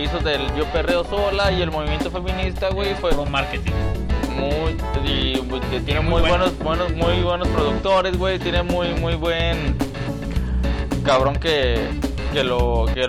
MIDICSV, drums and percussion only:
0, 0, Header, 1, 2, 480
1, 0, Start_track
1, 0, Tempo, 557103
1, 1248, Time_signature, 4, 2, 24, 8
1, 11151, End_track
2, 0, Start_track
2, 0, Title_t, "Drums"
2, 46, Note_on_c, 9, 39, 69
2, 48, Note_on_c, 9, 36, 81
2, 50, Note_on_c, 9, 38, 30
2, 53, Note_on_c, 9, 42, 71
2, 132, Note_off_c, 9, 39, 0
2, 134, Note_off_c, 9, 36, 0
2, 136, Note_off_c, 9, 38, 0
2, 139, Note_off_c, 9, 42, 0
2, 176, Note_on_c, 9, 36, 94
2, 176, Note_on_c, 9, 38, 36
2, 262, Note_off_c, 9, 36, 0
2, 262, Note_off_c, 9, 38, 0
2, 290, Note_on_c, 9, 42, 82
2, 376, Note_off_c, 9, 42, 0
2, 418, Note_on_c, 9, 36, 111
2, 504, Note_off_c, 9, 36, 0
2, 530, Note_on_c, 9, 42, 79
2, 617, Note_off_c, 9, 42, 0
2, 654, Note_on_c, 9, 36, 84
2, 740, Note_off_c, 9, 36, 0
2, 761, Note_on_c, 9, 39, 94
2, 769, Note_on_c, 9, 38, 103
2, 770, Note_on_c, 9, 42, 81
2, 848, Note_off_c, 9, 39, 0
2, 855, Note_off_c, 9, 38, 0
2, 856, Note_off_c, 9, 42, 0
2, 896, Note_on_c, 9, 38, 37
2, 982, Note_off_c, 9, 38, 0
2, 1007, Note_on_c, 9, 46, 64
2, 1093, Note_off_c, 9, 46, 0
2, 1136, Note_on_c, 9, 38, 39
2, 1222, Note_off_c, 9, 38, 0
2, 1244, Note_on_c, 9, 42, 83
2, 1246, Note_on_c, 9, 36, 116
2, 1330, Note_off_c, 9, 42, 0
2, 1332, Note_off_c, 9, 36, 0
2, 1483, Note_on_c, 9, 42, 77
2, 1569, Note_off_c, 9, 42, 0
2, 1612, Note_on_c, 9, 36, 92
2, 1699, Note_off_c, 9, 36, 0
2, 1727, Note_on_c, 9, 39, 102
2, 1728, Note_on_c, 9, 38, 102
2, 1729, Note_on_c, 9, 42, 78
2, 1813, Note_off_c, 9, 39, 0
2, 1814, Note_off_c, 9, 38, 0
2, 1816, Note_off_c, 9, 42, 0
2, 1966, Note_on_c, 9, 36, 84
2, 1969, Note_on_c, 9, 42, 73
2, 2052, Note_off_c, 9, 36, 0
2, 2055, Note_off_c, 9, 42, 0
2, 2095, Note_on_c, 9, 36, 101
2, 2181, Note_off_c, 9, 36, 0
2, 2201, Note_on_c, 9, 42, 85
2, 2287, Note_off_c, 9, 42, 0
2, 2336, Note_on_c, 9, 36, 102
2, 2422, Note_off_c, 9, 36, 0
2, 2445, Note_on_c, 9, 42, 89
2, 2531, Note_off_c, 9, 42, 0
2, 2570, Note_on_c, 9, 38, 37
2, 2656, Note_off_c, 9, 38, 0
2, 2681, Note_on_c, 9, 39, 96
2, 2685, Note_on_c, 9, 38, 100
2, 2686, Note_on_c, 9, 42, 88
2, 2767, Note_off_c, 9, 39, 0
2, 2772, Note_off_c, 9, 38, 0
2, 2773, Note_off_c, 9, 42, 0
2, 2810, Note_on_c, 9, 36, 85
2, 2813, Note_on_c, 9, 38, 37
2, 2896, Note_off_c, 9, 36, 0
2, 2899, Note_off_c, 9, 38, 0
2, 2926, Note_on_c, 9, 46, 66
2, 3012, Note_off_c, 9, 46, 0
2, 3054, Note_on_c, 9, 38, 43
2, 3140, Note_off_c, 9, 38, 0
2, 3167, Note_on_c, 9, 36, 117
2, 3167, Note_on_c, 9, 42, 80
2, 3253, Note_off_c, 9, 36, 0
2, 3253, Note_off_c, 9, 42, 0
2, 3293, Note_on_c, 9, 38, 35
2, 3379, Note_off_c, 9, 38, 0
2, 3403, Note_on_c, 9, 42, 78
2, 3489, Note_off_c, 9, 42, 0
2, 3534, Note_on_c, 9, 36, 100
2, 3620, Note_off_c, 9, 36, 0
2, 3646, Note_on_c, 9, 38, 116
2, 3647, Note_on_c, 9, 42, 80
2, 3651, Note_on_c, 9, 39, 97
2, 3732, Note_off_c, 9, 38, 0
2, 3734, Note_off_c, 9, 42, 0
2, 3737, Note_off_c, 9, 39, 0
2, 3887, Note_on_c, 9, 38, 32
2, 3888, Note_on_c, 9, 36, 84
2, 3890, Note_on_c, 9, 39, 68
2, 3890, Note_on_c, 9, 42, 71
2, 3973, Note_off_c, 9, 38, 0
2, 3974, Note_off_c, 9, 36, 0
2, 3976, Note_off_c, 9, 39, 0
2, 3976, Note_off_c, 9, 42, 0
2, 4017, Note_on_c, 9, 36, 99
2, 4019, Note_on_c, 9, 38, 38
2, 4103, Note_off_c, 9, 36, 0
2, 4106, Note_off_c, 9, 38, 0
2, 4127, Note_on_c, 9, 42, 81
2, 4213, Note_off_c, 9, 42, 0
2, 4258, Note_on_c, 9, 36, 101
2, 4345, Note_off_c, 9, 36, 0
2, 4369, Note_on_c, 9, 42, 82
2, 4455, Note_off_c, 9, 42, 0
2, 4496, Note_on_c, 9, 36, 84
2, 4582, Note_off_c, 9, 36, 0
2, 4606, Note_on_c, 9, 39, 99
2, 4610, Note_on_c, 9, 38, 104
2, 4611, Note_on_c, 9, 42, 86
2, 4693, Note_off_c, 9, 39, 0
2, 4696, Note_off_c, 9, 38, 0
2, 4697, Note_off_c, 9, 42, 0
2, 4740, Note_on_c, 9, 38, 41
2, 4826, Note_off_c, 9, 38, 0
2, 4849, Note_on_c, 9, 46, 65
2, 4935, Note_off_c, 9, 46, 0
2, 4979, Note_on_c, 9, 38, 40
2, 5065, Note_off_c, 9, 38, 0
2, 5089, Note_on_c, 9, 36, 125
2, 5089, Note_on_c, 9, 42, 92
2, 5175, Note_off_c, 9, 36, 0
2, 5175, Note_off_c, 9, 42, 0
2, 5326, Note_on_c, 9, 42, 78
2, 5412, Note_off_c, 9, 42, 0
2, 5454, Note_on_c, 9, 36, 100
2, 5541, Note_off_c, 9, 36, 0
2, 5567, Note_on_c, 9, 38, 112
2, 5569, Note_on_c, 9, 42, 75
2, 5571, Note_on_c, 9, 39, 105
2, 5653, Note_off_c, 9, 38, 0
2, 5655, Note_off_c, 9, 42, 0
2, 5657, Note_off_c, 9, 39, 0
2, 5809, Note_on_c, 9, 36, 83
2, 5811, Note_on_c, 9, 42, 70
2, 5895, Note_off_c, 9, 36, 0
2, 5897, Note_off_c, 9, 42, 0
2, 5937, Note_on_c, 9, 36, 102
2, 6023, Note_off_c, 9, 36, 0
2, 6049, Note_on_c, 9, 36, 107
2, 6049, Note_on_c, 9, 49, 88
2, 6050, Note_on_c, 9, 38, 100
2, 6135, Note_off_c, 9, 36, 0
2, 6135, Note_off_c, 9, 49, 0
2, 6136, Note_off_c, 9, 38, 0
2, 6416, Note_on_c, 9, 36, 108
2, 6418, Note_on_c, 9, 38, 107
2, 6502, Note_off_c, 9, 36, 0
2, 6504, Note_off_c, 9, 38, 0
2, 6530, Note_on_c, 9, 36, 116
2, 6532, Note_on_c, 9, 38, 118
2, 6532, Note_on_c, 9, 49, 95
2, 6616, Note_off_c, 9, 36, 0
2, 6618, Note_off_c, 9, 49, 0
2, 6619, Note_off_c, 9, 38, 0
2, 7010, Note_on_c, 9, 36, 124
2, 7013, Note_on_c, 9, 49, 91
2, 7096, Note_off_c, 9, 36, 0
2, 7099, Note_off_c, 9, 49, 0
2, 7141, Note_on_c, 9, 38, 41
2, 7227, Note_off_c, 9, 38, 0
2, 7249, Note_on_c, 9, 42, 74
2, 7335, Note_off_c, 9, 42, 0
2, 7375, Note_on_c, 9, 36, 104
2, 7462, Note_off_c, 9, 36, 0
2, 7492, Note_on_c, 9, 38, 109
2, 7493, Note_on_c, 9, 39, 95
2, 7494, Note_on_c, 9, 42, 91
2, 7578, Note_off_c, 9, 38, 0
2, 7580, Note_off_c, 9, 39, 0
2, 7580, Note_off_c, 9, 42, 0
2, 7728, Note_on_c, 9, 39, 71
2, 7729, Note_on_c, 9, 36, 94
2, 7730, Note_on_c, 9, 38, 38
2, 7733, Note_on_c, 9, 42, 76
2, 7814, Note_off_c, 9, 39, 0
2, 7815, Note_off_c, 9, 36, 0
2, 7816, Note_off_c, 9, 38, 0
2, 7819, Note_off_c, 9, 42, 0
2, 7858, Note_on_c, 9, 36, 99
2, 7861, Note_on_c, 9, 38, 37
2, 7944, Note_off_c, 9, 36, 0
2, 7947, Note_off_c, 9, 38, 0
2, 7969, Note_on_c, 9, 42, 94
2, 8055, Note_off_c, 9, 42, 0
2, 8099, Note_on_c, 9, 36, 106
2, 8185, Note_off_c, 9, 36, 0
2, 8212, Note_on_c, 9, 42, 89
2, 8298, Note_off_c, 9, 42, 0
2, 8336, Note_on_c, 9, 36, 93
2, 8422, Note_off_c, 9, 36, 0
2, 8446, Note_on_c, 9, 39, 100
2, 8452, Note_on_c, 9, 38, 108
2, 8453, Note_on_c, 9, 42, 98
2, 8533, Note_off_c, 9, 39, 0
2, 8538, Note_off_c, 9, 38, 0
2, 8539, Note_off_c, 9, 42, 0
2, 8578, Note_on_c, 9, 38, 37
2, 8664, Note_off_c, 9, 38, 0
2, 8687, Note_on_c, 9, 46, 70
2, 8774, Note_off_c, 9, 46, 0
2, 8818, Note_on_c, 9, 38, 43
2, 8904, Note_off_c, 9, 38, 0
2, 8925, Note_on_c, 9, 42, 85
2, 8928, Note_on_c, 9, 36, 113
2, 9011, Note_off_c, 9, 42, 0
2, 9014, Note_off_c, 9, 36, 0
2, 9163, Note_on_c, 9, 42, 84
2, 9249, Note_off_c, 9, 42, 0
2, 9294, Note_on_c, 9, 36, 88
2, 9380, Note_off_c, 9, 36, 0
2, 9405, Note_on_c, 9, 39, 98
2, 9407, Note_on_c, 9, 38, 113
2, 9408, Note_on_c, 9, 42, 84
2, 9491, Note_off_c, 9, 39, 0
2, 9493, Note_off_c, 9, 38, 0
2, 9494, Note_off_c, 9, 42, 0
2, 9648, Note_on_c, 9, 36, 87
2, 9651, Note_on_c, 9, 42, 71
2, 9734, Note_off_c, 9, 36, 0
2, 9737, Note_off_c, 9, 42, 0
2, 9777, Note_on_c, 9, 36, 106
2, 9863, Note_off_c, 9, 36, 0
2, 9888, Note_on_c, 9, 42, 81
2, 9974, Note_off_c, 9, 42, 0
2, 10019, Note_on_c, 9, 36, 99
2, 10105, Note_off_c, 9, 36, 0
2, 10132, Note_on_c, 9, 42, 91
2, 10218, Note_off_c, 9, 42, 0
2, 10258, Note_on_c, 9, 38, 33
2, 10344, Note_off_c, 9, 38, 0
2, 10362, Note_on_c, 9, 39, 102
2, 10371, Note_on_c, 9, 38, 98
2, 10372, Note_on_c, 9, 42, 100
2, 10448, Note_off_c, 9, 39, 0
2, 10457, Note_off_c, 9, 38, 0
2, 10458, Note_off_c, 9, 42, 0
2, 10493, Note_on_c, 9, 36, 101
2, 10496, Note_on_c, 9, 38, 37
2, 10579, Note_off_c, 9, 36, 0
2, 10582, Note_off_c, 9, 38, 0
2, 10608, Note_on_c, 9, 46, 76
2, 10694, Note_off_c, 9, 46, 0
2, 10738, Note_on_c, 9, 38, 43
2, 10824, Note_off_c, 9, 38, 0
2, 10849, Note_on_c, 9, 36, 121
2, 10851, Note_on_c, 9, 42, 89
2, 10935, Note_off_c, 9, 36, 0
2, 10938, Note_off_c, 9, 42, 0
2, 10978, Note_on_c, 9, 38, 36
2, 11064, Note_off_c, 9, 38, 0
2, 11087, Note_on_c, 9, 42, 86
2, 11151, Note_off_c, 9, 42, 0
2, 11151, End_track
0, 0, End_of_file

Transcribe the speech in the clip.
hizo del Yo Perreo Sola y el movimiento feminista, güey, fue pro marketing. muy y muy- tiene muy muy, bueno. buenos buenos muy buenos productores güey tiene muy muy buen cabrón que que lo que